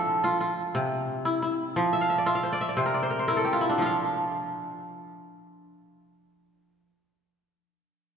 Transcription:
kora
Already playing: F3 D4 F4 G4 A4
0.24 F4
0.41 F4
0.75 C3
1.25 E4
1.42 E4
1.76 F3
1.93 E5
2.01 F5
2.10 E5
2.18 D5
2.26 F4 E5
2.35 F5
2.43 C5
2.52 D5
2.61 E5
2.69 D5
2.77 C3 C5
2.86 A#4
2.94 D5
3.03 C5
3.10 A#4
3.19 C5
3.28 E4 A#4
3.37 A4
3.45 G4
3.53 F4
3.61 E4
3.69 D4
3.78 F3 F4
3.86 F5

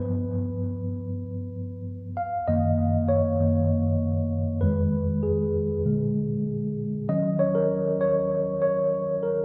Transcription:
tine electric piano
Already playing: G2 F3 B3 B4
2.17 F5
2.48 F#2 D#3 A#3 D#5
3.08 C#5
3.39 F#2 D#3 A#3
4.61 F2 D#3 G#3 B4
5.23 G#4
5.85 A#2 D3 G#3
7.08 D#3 F#3 C#4 D#5
7.39 C#5
7.55 A#4
8.01 C#5
8.62 C#5
9.23 A#4

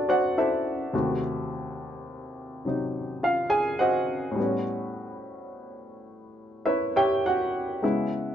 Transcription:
grand piano
Already playing: D2 C3 F#3 D4 E4 F#4 A4 D5
0.09 F#4 C5 D5 F#5
0.38 E4 A4 C5 E5
0.93 D#2 C3 A3 F#4
2.65 C3 F#3 D#4
3.23 F4 F5
3.50 G#4 G#5
3.79 F#4 C5 D#5 F#5
4.31 A2
4.35 G3
4.40 B3 C#4
6.66 E4 B4 C#5 E5
6.96 G4 C#5 E5 G5
7.26 F#4 F#5
7.82 C#3 G#3 B3 E4

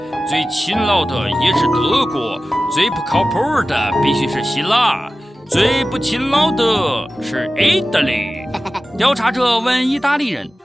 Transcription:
grand piano
Already playing: D#3 B3 D#4 B4
0.13 G#5
0.32 F#5
0.73 F2 G#5
1.14 B2
1.32 A#5
1.53 D#3 B3 F4 B5
1.73 D#6
1.92 C#6
2.52 B5
2.92 G#5
3.12 A#1 A#5
3.54 F2
3.72 G#5
3.92 D3 G#3 F4 A#5
4.33 G#5
5.52 B1 B4
5.60 A#4
5.65 B4
5.94 D#3
6.33 F#3 D#4 G#5
6.74 A#1 F#5
7.17 A#3 D#4
7.36 D#5
7.58 A#1 G#3 A#3 F4 D5
8.00 D#2 D#5
8.47 A#2
8.93 F#3 A#3 F#4

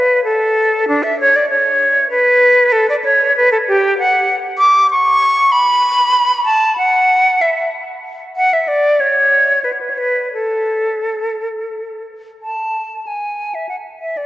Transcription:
flute
Already playing: B4
0.25 A4
0.88 D4
1.03 E5
1.20 C#5
1.36 D5
1.50 C#5
2.10 B4
2.72 A4
2.89 D5
3.04 C#5
3.37 B4
3.52 A4
3.68 G4
3.98 F#5
4.58 D6
4.91 C#6
5.52 B5
6.46 A5
6.78 F#5
7.41 E5
8.36 F#5
8.53 E5
8.68 D5
9.00 C#5
9.64 B4
9.72 C#5
9.81 B4
9.90 C#5
9.98 B4
10.33 A4
12.42 A5
13.07 G#5
13.55 E5
13.69 F#5
14.01 E5
14.17 D5

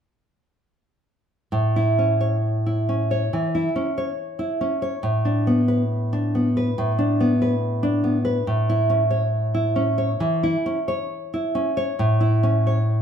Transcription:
nylon-string guitar
1.52 A2
1.76 E4
1.99 C#4
2.21 C#5
2.66 E4
2.89 C#4
3.11 C#5
3.33 E3
3.55 E4
3.76 C#4
3.98 C#5
4.39 E4
4.61 C#4
4.82 C#5
5.03 A2
5.25 D4
5.47 B3
5.68 B4
6.13 D4
6.35 B3
6.57 B4
6.78 A2
6.99 D4
7.20 B3
7.42 B4
7.83 D4
8.04 B3
8.25 B4
8.47 A2
8.69 E4
8.90 C#4
9.11 C#5
9.54 E4
9.76 C#4
9.98 C#5
10.20 E3
10.43 E4
10.66 C#4
10.88 C#5
11.34 E4
11.55 C#4
11.77 C#5
11.99 A2
12.20 E4
12.43 C#4
12.67 C#5

